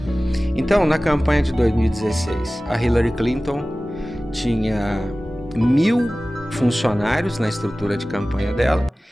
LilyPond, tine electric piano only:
\new Staff \with { instrumentName = "Tine electric piano" } { \time 4/4 \key a \dorian \tempo 4 = 81 << { r2. r16 <b' e''>16 <d'' gis''>16 <e'' a''>16~ | <e'' a''>16 r2. r8. | r1 | } \\ { <b, fis d' e' a' cis''>8 r16 <b, fis d' e' a' cis''>4. r4. r16 | <e d' fis' g' a'>8 r16 <e d' fis' g' a'>4. r16 <e d' fis' g' b'>4 <a, e c' d' g' b'>8~ | <a, e c' d' g' b'>8 r16 <a, e c' d' g' d''>4. r16 <a, e b c' d' g' b'>4 <c bes ees' f' d''>8 | } >> }